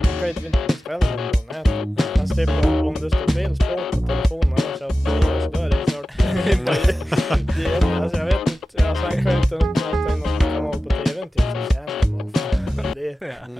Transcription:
<<
  \new Staff \with { instrumentName = "Overdriven electric guitar" } { \time 4/4 \key ees \dorian \tempo 4 = 93 <ges' aes' des''>16 r8 <ges' aes' des''>16 r8 <ges' aes' ees''>16 <ges' aes' des''>16 r8 <ges' aes' des''>16 r16 <ges' aes' des''>16 r8 <ges' aes' des''>16 | <ges' aes' des''>16 r8 <ges' aes' des''>16 r8 <ges' aes' ees''>16 <ges' aes' des''>16 r16 <ges' aes' des''>16 r8 <ges' aes' des''>16 r8 <ges' aes' des''>16 | <ges' aes' des''>16 r8 <ges' aes' des''>16 r8 <ges' aes' ees''>16 <ges' aes' des''>16 r16 <ges' aes' des''>16 r8 <ges' aes' des''>16 r8 <ges' aes' des''>16 | <ees' aes' c''>16 r8 <ees' aes' c''>16 r8 <ees' aes' ees''>16 <ees' aes' c''>16 r16 <ees' aes' c''>16 r8 <ees' aes' c''>16 r8 <ees' aes' c''>16 |
<ges' aes' des''>16 r8 <ges' aes' des''>16 r8 <ges' aes' ees''>16 <ges' aes' des''>16 r16 <ges' aes' des''>16 r8 <ges' aes' des''>16 r8 <ges' aes' des''>16 | }
  \new Staff \with { instrumentName = "Trombone" } { \time 4/4 \key ees \dorian r1 | r1 | r1 | r2 r8. aes'16 r16 aes'8 r16 |
r1 | }
  \new Staff \with { instrumentName = "Upright bass" } { \clef bass \time 4/4 \key ees \dorian ees,8 ees,16 r8. bes,8 r8 aes,8 r16 ges,16 des,16 d,16 | ees,8 ees,16 r16 des,8 r8 bes,,8 r16 ees,16 r8 des,16 d,16 | ees,8 ees,16 r8. ges,8 r8 ees,8 r16 des,16 ees,16 fes,16 | f,8 f,16 r8. ees,8 c,8 r16 f,16 r16 ees,16 ees,16 d,16 |
ees,8 ees,16 r8. bes,8 r8 aes,8 r16 ges,16 des,16 d,16 | }
  \new DrumStaff \with { instrumentName = "Drums" } \drummode { \time 4/4 <cymc bd>8 hh16 bd16 <hh sn>8 <hh bd sn>8 <hh bd>16 sn16 <hh bd>8 <hh sn>16 <bd sn>16 hho8 | <hh bd>8 hh16 bd16 <hh sn>8 <hh bd>8 hh8 <hh bd>16 bd16 <hh sn>16 sn16 hho16 sn16 | <hh bd>8 hh16 bd16 <hh sn>8 <hh bd sn>8 <hh bd>16 sn16 <hh bd>8 <hh sn>16 <bd sn>16 hho8 | <hh bd>8 hh16 bd16 <hh sn>8 <hh bd>8 hh16 sn16 <hh bd>16 bd16 <hh sn>16 sn16 <hho sn>16 sn16 |
<hh bd>8 hh16 bd16 <hh sn>8 <hh bd sn>8 <hh bd>16 sn16 <hh bd>8 <hh sn>16 <bd sn>16 hho8 | }
>>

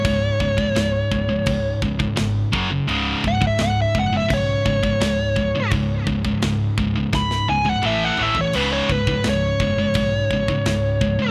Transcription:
<<
  \new Staff \with { instrumentName = "Lead electric guitar" } { \time 4/4 \key cis \minor \tempo 4 = 85 cis''2~ cis''8 r4. | r8 fis''16 e''16 fis''16 e''16 fis''16 e''16 cis''2 | r2 b''8 gis''16 fis''16 e''16 fis''16 e''16 cis''16 | b'16 cis''16 b'8 cis''2. | }
  \new Staff \with { instrumentName = "Distorted electric guitar" } { \clef bass \time 4/4 \key cis \minor <cis, gis,>8 <cis, gis,>16 <cis, gis,>16 <cis, gis,>8 <cis, gis,>16 <cis, gis,>16 <cis, gis,>8 <cis, gis,>16 <cis, gis,>16 <cis, gis,>8 <fis, cis fis>16 <fis, cis>16 | <cis, gis, cis>8 <cis, gis,>16 <cis, gis,>16 <cis, gis,>8 <cis, gis,>16 <cis, gis,>16 <cis, gis,>8 <cis, gis,>16 <cis, gis,>16 <cis, gis,>8 <cis, gis,>16 <cis, gis,>16 | <cis, gis,>8 <cis, gis,>16 <cis, gis,>16 <cis, gis,>8 <cis, gis,>16 <cis, gis,>16 <cis, gis,>8 <cis, gis,>16 <cis, gis,>16 <a, e a>8 <a, e a>16 <a, e>16 | <cis, gis, cis>8 <cis, gis,>16 <cis, gis,>16 <cis, gis,>8 <cis, gis,>16 <cis, gis,>16 <cis, gis,>8 <cis, gis,>16 <cis, gis,>16 <cis, gis,>8 <cis, gis,>16 <cis, gis,>16 | }
  \new Staff \with { instrumentName = "Picked electric bass" } { \clef bass \time 4/4 \key cis \minor cis,,8 cis,,8 cis,,8 cis,,8 cis,,8 cis,,8 gis,,8 fis,,8 | cis,,8 cis,,8 cis,,8 fis,,8 b,,8 gis,,8 cis,,4 | cis,,8 cis,,8 cis,,8 cis,,8 cis,,8 cis,,8 a,,8 a,,8 | cis,,8 cis,,8 cis,,8 fis,,8 b,,8 gis,,8 cis,,4 | }
  \new DrumStaff \with { instrumentName = "Drums" } \drummode { \time 4/4 <cymc bd>8 bd16 bd16 <cymc sn>8 bd8 <cymc bd>8 bd16 bd16 <cymc sn>8 bd8 | cymc8 bd16 bd16 <cymc sn>8 bd8 <cymc bd>8 bd16 bd16 <cymc sn>8 bd8 | <cymc bd>8 bd16 bd16 <cymc sn>8 bd8 <bd sn>16 sn8 tommh16 toml8 tomfh16 tomfh16 | cymc8 bd16 bd16 <cymc sn>8 bd8 <cymc bd>8 bd16 bd16 <cymc sn>8 bd8 | }
>>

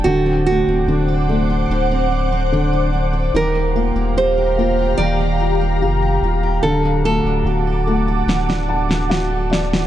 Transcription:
<<
  \new Staff \with { instrumentName = "Ambient pad" } { \time 4/4 \key d \phrygian \tempo 4 = 73 <c'' fis'' d'''>1 | <g' f'' bes''>1 | <fis'' a'' d'''>1 | }
  \new Staff \with { instrumentName = "Nylon-string guitar" } { \time 4/4 \key d \phrygian fis'8 fis'2 r4. | bes'4 c''4 d''2 | a'8 a'2 r4. | }
  \new Staff \with { instrumentName = "Steel-string acoustic guitar" } { \time 4/4 \key d \phrygian <d a'>16 c'16 d'16 c'16 d'16 a'16 d'16 a'16 <d a'>16 c'16 d'16 c'16 d'16 a'16 d'16 a'16 | <ees g'>16 bes16 f'16 bes16 f'16 g'16 f'16 g'16 <ees g'>16 bes16 f'16 bes16 f'16 g'16 f'16 g'16 | <d a'>16 d'16 fis'16 d'16 fis'16 a'16 fis'16 a'16 <d a'>16 d'16 fis'16 d'16 fis'16 a'16 fis'16 a'16 | }
  \new Staff \with { instrumentName = "Upright piano" } { \time 4/4 \key d \phrygian r1 | r1 | r2 r8 a''8 fis''8 d''8 | }
  \new Staff \with { instrumentName = "Upright piano" } { \time 4/4 \key d \phrygian d8 a8 d8 a4. d4 | ees8 bes8 g'8 bes4. g'4 | d8 a8 fis'8 a4. fis'4 | }
  \new Staff \with { instrumentName = "Sub bass" } { \clef bass \time 4/4 \key d \phrygian d,,8. d,,16 d,,4 d,,2 | ees,,8. ees,,16 ees,,4 ees,,4 f,,8 ees,,8 | d,,8. d,,16 d,,4 d,,2 | }
  \new DrumStaff \with { instrumentName = "Drums" } \drummode { \time 4/4 r4 r4 r4 r4 | r4 r4 r4 r4 | r4 r4 sn16 sn8 sn16 sn8 sn16 sn16 | }
>>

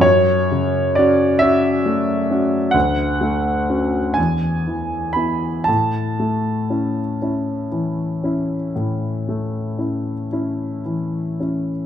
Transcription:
\new Staff \with { instrumentName = "Grand piano" } { \time 12/8 \key a \major \tempo 4. = 40 << { cis''4 d''8 e''4. fis''4. gis''4 b''8 | a''1~ a''4. r8 | } \\ { fis,8 cis8 <cis' fis'>8 <cis' fis'>8 a8 <cis' fis'>8 d,8 a8 <cis' fis'>8 e,8 e8 <b e'>8 | a,8 a8 <cis' e'>8 <cis' e'>8 e8 <cis' e'>8 a,8 a8 <cis' e'>8 <cis' e'>8 e8 <cis' e'>8 | } >> }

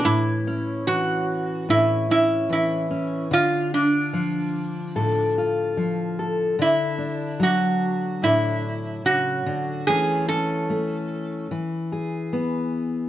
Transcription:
<<
  \new Staff \with { instrumentName = "Resonator guitar played with a steel bar" } { \time 4/4 \key a \major \tempo 4 = 73 e'4 fis'4 e'8 e'8 e'4 | f'8 d'2 r4. | e'4 fis'4 e'4 fis'4 | gis'8 a'4. r2 | }
  \new Staff \with { instrumentName = "Steel-string acoustic guitar" } { \clef bass \time 4/4 \key a \major << { r8 cis'4. cis'8 cis'4 cis'8 | r8 f'4. a'8 f'4 a'8 | r8 d'4. d'8 r4. | <a cis'>8 cis'4. r8 gis'4. | } \\ { <a, e>4 e4 a,4 e4 | d4 f4 a,4 f4 | d4 fis4 a,4 cis8 d8 | e4 a4 e4 b4 | } >> }
>>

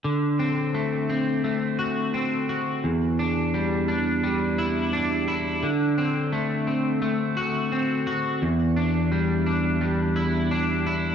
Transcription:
\new Staff \with { instrumentName = "Clean electric guitar" } { \time 4/4 \key d \mixolydian \tempo 4 = 86 d8 c'8 a8 c'8 a8 fis'8 c'8 fis'8 | e,8 d'8 g8 d'8 g8 e'8 d'8 e'8 | d8 c'8 a8 c'8 a8 fis'8 c'8 fis'8 | e,8 d'8 g8 d'8 g8 e'8 d'8 e'8 | }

